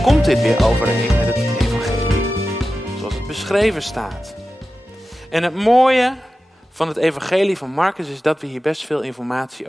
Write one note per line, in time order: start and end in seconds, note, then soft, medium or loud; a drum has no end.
0.00 0.11 A3 medium
0.00 0.08 C4 soft
0.08 0.26 A#1 loud
0.08 0.28 G3 medium
0.08 1.81 C4 medium
0.08 0.21 D4 loud
0.08 1.82 D4 medium
0.08 0.21 F4 loud
0.08 1.82 F4 medium
0.08 1.83 G4 medium
0.08 1.81 A#4 loud
0.08 0.20 A#4 loud
0.08 0.47 D5 loud
0.08 1.81 A#5 loud
0.08 kick loud
0.08 closed hi-hat medium
0.08 tambourine medium
0.21 muted clean electric guitar stroke soft
0.21 closed hi-hat medium
0.21 tambourine soft
0.33 0.51 A#2 medium
0.33 muted clean electric guitar stroke soft
0.33 open hi-hat medium
0.33 tambourine medium
0.45 0.58 G3 medium
0.45 0.58 D4 medium
0.45 0.59 F4 medium
0.45 0.59 A#4 medium
0.45 0.86 C5 medium
0.45 closed hi-hat soft
0.45 tambourine soft
0.60 0.76 A#1 loud
0.60 kick loud
0.60 snare loud
0.60 tambourine medium
0.71 0.83 G3 medium
0.71 0.84 D4 medium
0.71 0.84 F4 medium
0.71 0.85 C5 medium
0.71 closed hi-hat soft
0.84 1.02 A#2 medium
0.84 1.04 G3 medium
0.84 0.97 D4 medium
0.84 0.97 F4 loud
0.84 1.10 A#4 medium
0.84 0.95 A#4 medium
0.84 open hi-hat medium
0.84 tambourine medium
0.97 muted clean electric guitar stroke medium
0.97 snare soft
0.97 closed hi-hat soft
0.97 tambourine soft
1.09 1.26 A#1 loud
1.09 1.29 G3 medium
1.09 1.22 D4 medium
1.09 1.21 F4 loud
1.09 1.22 C5 medium
1.09 1.36 D5 medium
1.09 kick loud
1.09 closed hi-hat medium
1.09 tambourine medium
1.22 muted clean electric guitar stroke medium
1.22 closed hi-hat medium
1.35 1.52 A#2 loud
1.35 1.61 C5 medium
1.35 muted clean electric guitar stroke soft
1.35 open hi-hat medium
1.35 tambourine medium
1.48 1.59 G3 medium
1.48 1.59 D4 medium
1.48 1.60 F4 medium
1.48 1.60 C5 medium
1.48 closed hi-hat medium
1.60 1.77 A#2 loud
1.60 1.84 A#4 loud
1.60 muted clean electric guitar stroke soft
1.60 kick loud
1.60 snare loud
1.60 tambourine loud
1.71 1.85 G3 medium
1.71 1.84 D4 medium
1.71 1.84 F4 medium
1.71 1.85 A#4 medium
1.71 closed hi-hat soft
1.84 2.19 G1 loud
1.84 3.82 A#3 medium
1.84 3.82 D4 medium
1.84 3.83 F4 medium
1.84 3.83 A4 medium
1.84 2.11 A#4 medium
1.84 2.84 D5 medium
1.84 2.84 D6 loud
1.84 muted clean electric guitar stroke soft
1.84 open hi-hat medium
1.84 tambourine medium
1.96 muted clean electric guitar stroke soft
1.96 closed hi-hat soft
1.96 tambourine soft
2.09 2.29 A#3 loud
2.09 2.23 D4 loud
2.09 2.22 F4 loud
2.09 3.66 G4 loud
2.09 2.22 C5 medium
2.09 kick loud
2.09 closed hi-hat medium
2.09 tambourine medium
2.23 muted clean electric guitar stroke medium
2.23 closed hi-hat medium
2.23 tambourine soft
2.35 2.52 G2 medium
2.35 muted clean electric guitar stroke soft
2.35 open hi-hat medium
2.35 tambourine medium
2.47 2.58 A#3 medium
2.47 2.58 D4 medium
2.47 2.59 F4 medium
2.47 2.59 A#4 medium
2.47 closed hi-hat medium
2.47 tambourine soft
2.59 2.77 G1 loud
2.59 muted clean electric guitar stroke soft
2.59 kick loud
2.59 snare loud
2.59 tambourine medium
2.72 2.83 A#3 medium
2.72 2.84 D4 medium
2.72 2.84 F4 medium
2.72 2.86 C5 medium
2.72 closed hi-hat soft
2.84 3.03 G2 loud
2.84 3.04 A#3 medium
2.84 2.98 D4 medium
2.84 2.97 F4 medium
2.84 2.97 A#4 medium
2.84 3.84 C5 medium
2.84 3.84 C6 medium
2.84 open hi-hat medium
2.84 tambourine medium
2.98 muted clean electric guitar stroke soft
2.98 closed hi-hat medium
2.98 tambourine soft
3.10 3.28 G1 loud
3.10 3.30 A#3 medium
3.10 3.22 D4 medium
3.10 3.21 F4 medium
3.10 3.21 A#4 loud
3.10 kick loud
3.10 closed hi-hat medium
3.10 tambourine medium
3.22 muted clean electric guitar stroke medium
3.22 closed hi-hat medium
3.34 3.53 G2 loud
3.34 muted clean electric guitar stroke soft
3.34 open hi-hat medium
3.34 tambourine medium
3.48 3.59 A#3 medium
3.48 3.59 D4 soft
3.48 3.60 F4 medium
3.48 3.61 C5 medium
3.48 closed hi-hat medium
3.60 3.78 G2 loud
3.60 3.85 F5 loud
3.60 muted clean electric guitar stroke soft
3.60 kick loud
3.60 snare loud
3.60 tambourine medium
3.72 muted clean electric guitar stroke soft
3.72 closed hi-hat soft
3.84 4.20 G1 loud
3.84 4.05 G3 medium
3.84 5.09 A#3 medium
3.84 3.97 C4 medium
3.84 5.09 D4 medium
3.84 3.96 E4 medium
3.84 5.10 E4 medium
3.84 5.10 G4 medium
3.84 5.83 A#4 loud
3.84 3.96 A#4 loud
3.84 4.05 F5 medium
3.84 5.83 A#5 loud
3.84 open hi-hat medium
3.84 tambourine medium
3.97 muted clean electric guitar stroke soft
3.97 closed hi-hat soft
3.97 tambourine soft
4.06 4.30 G3 medium
4.06 4.12 E5 medium
4.11 4.23 C4 loud
4.11 4.22 E4 medium
4.11 4.21 A#4 loud
4.11 4.47 D5 loud
4.11 kick loud
4.11 closed hi-hat medium
4.11 tambourine medium
4.22 muted clean electric guitar stroke medium
4.22 closed hi-hat medium
4.35 4.54 G2 loud
4.35 muted clean electric guitar stroke medium
4.35 open hi-hat medium
4.35 tambourine medium
4.47 4.60 G3 medium
4.47 4.60 C4 medium
4.47 4.61 E4 medium
4.47 4.61 A#4 medium
4.47 4.88 C5 medium
4.47 closed hi-hat medium
4.51 tambourine soft
4.61 4.78 G1 loud
4.61 kick loud
4.61 snare loud
4.61 tambourine medium
4.73 4.85 G3 medium
4.73 4.85 C4 medium
4.73 4.86 E4 medium
4.73 4.87 C5 medium
4.73 closed hi-hat soft
4.86 5.04 G2 loud
4.86 5.06 G3 medium
4.86 4.99 C4 medium
4.86 4.99 E4 loud
4.86 4.99 A#4 medium
4.86 5.39 A#4 loud
4.86 open hi-hat medium
4.86 tambourine medium
4.99 muted clean electric guitar stroke soft
4.99 snare soft
4.99 closed hi-hat soft
4.99 tambourine soft
5.12 5.29 G1 loud
5.12 5.31 G3 medium
5.12 5.88 A#3 soft
5.12 5.25 C4 loud
5.12 5.88 D4 soft
5.12 5.88 E4 medium
5.12 5.25 E4 loud
5.12 5.88 G4 medium
5.12 5.25 C5 loud
5.12 kick loud
5.12 closed hi-hat medium
5.12 tambourine medium
5.25 muted clean electric guitar stroke soft
5.25 closed hi-hat medium
5.37 5.54 G2 loud
5.37 5.63 C5 medium
5.37 muted clean electric guitar stroke medium
5.37 open hi-hat medium
5.37 tambourine medium
5.50 5.61 G3 medium
5.50 5.62 C4 medium
5.50 5.62 E4 medium
5.50 5.63 C5 medium
5.50 closed hi-hat medium
5.63 5.79 G2 loud
5.63 5.89 D5 loud
5.63 kick loud
5.63 snare loud
5.63 tambourine loud
5.75 5.88 G3 medium
5.75 5.88 C4 medium
5.75 5.89 E4 medium
5.75 5.89 A#4 medium
5.75 closed hi-hat soft
5.87 6.21 F1 medium
5.87 7.84 A3 medium
5.87 7.85 C4 medium
5.87 7.85 D#4 medium
5.87 5.95 F4 medium
5.87 7.36 A4 medium
5.87 6.14 C5 medium
5.87 7.36 A5 loud
5.87 muted clean electric guitar stroke soft
5.87 open hi-hat medium
5.87 tambourine medium
5.96 7.88 G4 medium
6.01 muted clean electric guitar stroke medium
6.01 closed hi-hat soft
6.01 tambourine soft
6.12 6.32 F3 medium
6.12 6.25 C4 medium
6.12 6.25 D#4 loud
6.12 7.60 A4 medium
6.12 6.25 C5 loud
6.12 kick loud
6.12 closed hi-hat medium
6.12 tambourine medium
6.25 muted clean electric guitar stroke medium
6.25 closed hi-hat medium
6.25 tambourine soft
6.37 6.55 F2 medium
6.37 muted clean electric guitar stroke soft
6.37 open hi-hat medium
6.37 tambourine medium
6.50 6.62 F3 medium
6.50 6.62 C4 medium
6.50 6.63 D#4 medium
6.50 6.63 A4 medium
6.50 closed hi-hat medium
6.50 tambourine soft
6.62 6.80 F1 loud
6.62 kick loud
6.62 snare loud
6.62 tambourine medium
6.76 6.87 F3 medium
6.76 6.87 C4 medium
6.76 6.88 D#4 medium
6.76 6.90 C5 medium
6.76 closed hi-hat soft
6.88 7.05 F2 loud
6.88 7.08 F3 medium
6.88 7.00 C4 medium
6.88 7.00 D#4 loud
6.88 6.99 A4 medium
6.88 open hi-hat medium
6.88 tambourine medium
6.99 muted clean electric guitar stroke soft
6.99 closed hi-hat medium
6.99 tambourine soft
7.12 7.22 F1 loud
7.12 7.32 F3 loud
7.12 7.24 C4 medium
7.12 7.24 D#4 medium
7.12 7.23 A4 medium
7.12 kick loud
7.12 closed hi-hat medium
7.12 tambourine medium
7.24 7.35 F2 loud
7.24 muted clean electric guitar stroke soft
7.24 closed hi-hat soft
7.37 7.47 F1 loud
7.37 8.13 G4 medium
7.37 8.13 G5 medium
7.37 muted clean electric guitar stroke soft
7.37 open hi-hat medium
7.37 tambourine medium
7.50 7.60 F2 loud
7.50 7.62 F3 medium
7.50 7.62 C4 medium
7.50 7.63 D#4 medium
7.50 7.64 C5 medium
7.50 closed hi-hat medium
7.63 7.80 F1 loud
7.63 muted clean electric guitar stroke soft
7.63 kick loud
7.63 snare loud
7.63 tambourine medium
7.75 muted clean electric guitar stroke soft
7.75 closed hi-hat soft
7.87 8.06 G1 medium
7.87 8.07 F3 medium
7.87 8.13 A3 medium
7.87 8.01 C4 medium
7.87 8.14 C4 medium
7.87 8.00 D#4 medium
7.87 8.14 D#4 medium
7.87 8.14 G4 medium
7.87 7.99 A4 medium
7.87 open hi-hat medium
7.87 tambourine medium
8.01 muted clean electric guitar stroke soft
8.01 closed hi-hat soft
8.01 tambourine soft